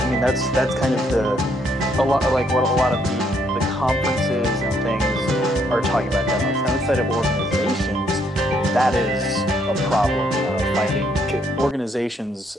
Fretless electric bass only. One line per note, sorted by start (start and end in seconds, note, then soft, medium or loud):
0.00 0.78 C2 loud
0.83 1.35 C3 medium
1.38 1.90 C2 medium
1.95 2.20 A1 loud
2.21 3.01 G1 loud
3.05 3.57 G2 loud
3.62 4.14 G1 medium
4.17 4.43 G2 loud
4.45 5.25 C2 loud
5.30 5.82 C3 loud
5.84 6.36 C2 medium
6.41 6.67 C3 loud
6.68 7.48 G1 loud
7.52 8.05 G2 loud
8.09 8.61 G1 medium
8.64 8.89 G2 loud
8.93 9.32 C2 medium
9.36 9.73 G2 medium
9.77 10.02 C2 medium
10.04 10.43 C3 medium
10.48 10.85 G2 medium
10.89 11.14 C2 medium
11.15 11.55 G1 medium
11.59 11.71 D2 medium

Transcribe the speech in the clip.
I mean, that's that's kind of the a lot like what a lot of the the conferences and things are talking about DevOps. Now, inside of organizations, that is a problem. Uh, finding organizations.